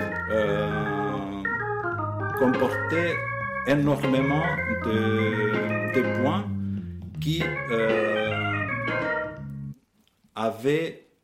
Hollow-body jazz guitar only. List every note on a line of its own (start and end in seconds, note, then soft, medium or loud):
2.54 3.02 A#3 medium
2.54 3.02 C#4 medium
2.54 3.02 G#4 medium
2.54 3.02 C5 medium
4.03 4.51 A#3 medium
4.03 4.51 C#4 medium
4.03 4.52 G#4 medium
4.03 4.52 C5 medium
5.53 6.01 F3 medium
5.53 6.01 C4 medium
5.53 6.01 D#4 medium
5.53 6.01 G#4 medium
6.03 6.25 F3 medium
6.03 6.26 C4 medium
6.03 6.26 D#4 medium
6.03 6.26 G#4 medium
7.40 7.51 B3 medium
7.40 7.52 F4 medium
7.40 7.52 G#4 medium
7.89 8.11 B3 medium
7.89 8.12 F4 medium
7.89 8.12 G#4 medium
8.87 8.99 E3 medium
8.87 9.00 A#3 medium
8.87 9.00 D#4 medium
9.00 9.23 E3 medium
9.00 9.23 A#3 medium
9.00 9.23 D#4 medium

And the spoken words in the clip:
euh, comportait énormément de, points qui euh, avaient